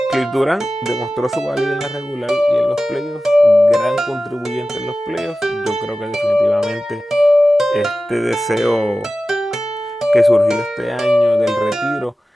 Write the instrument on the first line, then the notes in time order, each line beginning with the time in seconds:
cuban tres
Already playing: C5
0.12 F4
0.60 A4
0.86 A4
1.33 E5
1.57 G4
1.81 A4
2.29 D5
2.78 A#4
3.25 D5
3.73 C5
3.98 F4
4.45 A4
4.70 A4
5.17 E5
5.42 G4
5.66 A4
6.14 D5
6.63 A#4
7.11 D5
7.60 C5
7.84 F4
8.33 A4
8.57 A4
9.04 E5
9.29 G4
9.53 A4
10.01 D5
10.50 A#4
10.99 D5
11.47 C5
11.72 F4